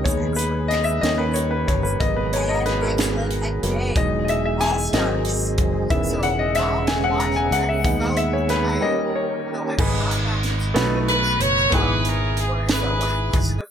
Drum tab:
CC |------|------|------|------|
HH |xxxxxx|xxxxxx|xxxxxx|xxxxxx|
SD |--oo--|--oo--|--oo--|--oo--|
BD |o----o|o-----|o----o|o-----|

CC |------|x-----|------|
HH |xxx---|-xxxxx|xxxxxx|
SD |--o---|--oo--|---o--|
BD |o-----|o-----|o----o|